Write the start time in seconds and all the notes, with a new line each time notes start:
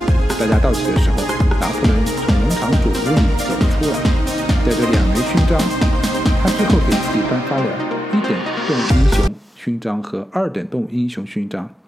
Already playing: riser
0.08 C5 G#5, kick, closed hi-hat, shaker
0.19 C4 G#4, closed hi-hat
0.30 C4 G#4, cross-stick, open hi-hat, shaker
0.40 G#4, closed hi-hat, shaker
0.52 D#4 C5 G#5, kick, closed hi-hat, shaker
0.63 A#3 G#4, closed hi-hat
0.74 G#4, open hi-hat, shaker
0.84 C4 G#4, closed hi-hat, shaker
0.96 C4 G5 A#5, kick, closed hi-hat, shaker
1.07 G#4, closed hi-hat
1.18 D4 G#4, open hi-hat, shaker
1.29 C5 G#5 C6, cross-stick, closed hi-hat, shaker
1.40 G#4, kick, closed hi-hat, shaker
1.51 G3 G#4, cross-stick, closed hi-hat
1.62 C5 A#5 D6, open hi-hat, shaker
1.73 G#4, closed hi-hat, shaker
1.84 D#4 D5 F5, kick, snare, closed hi-hat, shaker
1.95 A#3 A#4, closed hi-hat
2.06 A#4, open hi-hat, shaker
2.17 C4 A#4, closed hi-hat, shaker
2.28 C4 D5 F5, kick, snare, closed hi-hat, shaker
2.40 A#4, closed hi-hat
2.50 D#4 A#4, open hi-hat, shaker
2.62 A#3 A#4, closed hi-hat, shaker
2.73 D#5 G5, kick, snare, closed hi-hat, shaker
2.84 C4 A#4, closed hi-hat
2.94 C4 A#4, open hi-hat, shaker
3.05 D5 F5, closed hi-hat, shaker
3.16 D#4 A#4, kick, snare, closed hi-hat, shaker
3.28 A#3 A#4, closed hi-hat
3.39 D5 F5, open hi-hat, shaker
3.50 C4 A#4, closed hi-hat, shaker
3.61 C4 C5 D#5, kick, snare, closed hi-hat, shaker
3.72 D#4, closed hi-hat
3.83 D#4, open hi-hat, shaker
3.94 A#3 D#4, closed hi-hat, shaker
4.05 C5 D#5, kick, snare, closed hi-hat, shaker
4.16 C4 D#4, closed hi-hat
4.27 C4 D#4, open hi-hat, shaker
4.38 D#4, closed hi-hat, shaker
4.49 D#4 D5 F5, kick, snare, closed hi-hat, shaker
4.60 A#3 D#4, closed hi-hat
4.71 D#4, open hi-hat, shaker
4.82 C4 C5 D#5, closed hi-hat, shaker
4.93 C4 D#4, kick, snare, closed hi-hat, shaker
5.04 D#4, closed hi-hat
5.15 D#4 C5 D#5, open hi-hat, shaker
5.26 A#3 D#4, closed hi-hat, shaker
5.37 D#5 G5, kick, snare, closed hi-hat, shaker
5.48 C4 C5, closed hi-hat
5.59 C4 C5, snare, open hi-hat, shaker
5.70 C5, closed hi-hat, shaker
5.81 D#4 D#5 G5, kick, snare, closed hi-hat, shaker
5.92 A#3 C5, closed hi-hat
6.03 C5, snare, open hi-hat, shaker
6.14 C4 C5, closed hi-hat, shaker
6.25 C4 D#5 G5, kick, snare, closed hi-hat, shaker
6.37 C5, closed hi-hat
6.47 D#4 C5, snare, open hi-hat, shaker
6.58 A#3 D#5 G5, closed hi-hat, shaker
6.70 C5, kick, snare, closed hi-hat, shaker
6.81 C4 C5, closed hi-hat
6.91 C4 D#5 G5, snare, open hi-hat, shaker
7.02 C5, closed hi-hat, shaker
7.14 D#4
7.25 A#3
7.47 C4
7.58 C4
7.80 D#4
7.91 A#3
8.02 reverse cymbal
8.13 C4
8.24 C4
8.46 D#4
8.57 A#3
8.79 C4
8.90 D5 F5, kick, closed hi-hat, crash, impact, shaker
9.01 G1 G4, closed hi-hat
9.12 G1 G4, cross-stick, open hi-hat, shaker
9.23 G1 G4, closed hi-hat, shaker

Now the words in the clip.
大家到齐的时候，拿破仑从农场主屋里走了出来，带着两枚勋章。他最后给自己颁发了。一等动物英雄勋章和二等动物英雄勋章。